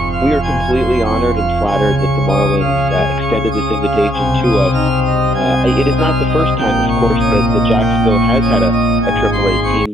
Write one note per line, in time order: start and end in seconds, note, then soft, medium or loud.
0.00 1.63 F1 medium
0.00 1.63 F2 medium
0.12 0.40 F5 medium
0.43 0.57 C3 medium
0.43 0.71 G#5 medium
0.74 1.02 C6 medium
1.05 1.19 C4 medium
1.05 1.32 C#6 medium
1.36 1.63 F5 medium
1.67 4.09 C#2 medium
1.67 4.10 C#3 medium
1.67 1.95 G#5 medium
1.98 2.25 C#6 medium
2.29 2.43 C#4 medium
2.29 2.55 D#6 medium
2.60 2.87 F5 medium
2.90 3.04 G#3 medium
2.90 3.18 G#5 medium
3.21 3.49 C#6 medium
3.51 3.66 C#4 medium
3.51 3.78 D#6 medium
3.82 4.08 F5 medium
4.13 5.33 C2 medium
4.13 5.33 C3 medium
4.13 4.40 G#5 medium
4.44 4.71 D#6 medium
4.74 4.88 D#4 medium
4.74 5.00 F6 medium
5.05 5.32 D#5 medium
5.35 6.54 C2 medium
5.35 6.54 C3 medium
5.35 5.62 G#5 medium
5.66 5.93 D#6 medium
5.98 6.11 D#4 medium
5.98 6.23 F6 medium
6.28 6.54 D#5 medium
6.58 8.99 A#1 medium
6.58 8.99 A#2 medium
6.58 6.85 G5 medium
6.89 7.16 C#6 medium
7.20 7.33 C#4 medium
7.20 7.45 D#6 medium
7.49 7.77 D#5 medium
7.80 7.94 A#3 medium
7.80 8.07 G5 medium
8.10 8.38 C#6 medium
8.42 8.55 C#4 medium
8.42 8.68 D#6 medium
8.72 8.98 D#5 medium
9.03 9.86 G#1 medium
9.03 9.86 G#2 medium
9.03 9.30 G#5 medium
9.33 9.60 C6 medium
9.64 9.77 C4 medium
9.64 9.86 C#6 medium